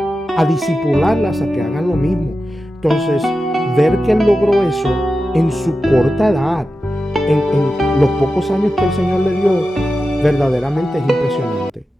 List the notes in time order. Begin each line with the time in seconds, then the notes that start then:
Already playing: D2 G3 G4
0.29 F#4
0.62 E4
0.93 F#1 F#3 D4
1.27 F#3
1.60 F#3
1.92 A1 F#3
2.90 E1 E3 E4
3.23 B3 F#4
3.54 E3 F#4
3.88 B1 B3
4.20 E4
4.52 G4
4.85 C2 C3 F#4
5.19 G3
5.52 C3
5.84 G1 G3 E4
6.83 G1 G3 A4 D5 G5 B5
7.16 D4 A4
7.48 G3
7.80 D2 D4 G4
8.78 F#1 F#3 F#4 A4 F#5 D6
9.12 F#3
9.45 F#3
9.76 A1 F#3 D4
10.75 E1 E3 G4 E5 B5
11.08 B3 B4
11.41 E4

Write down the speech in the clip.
a disipularlas a que hagan lo mismo. Entonces, ver que él logró eso en su corta edad, en, los pocos años que el Señor le dio, verdaderamente es impresionante.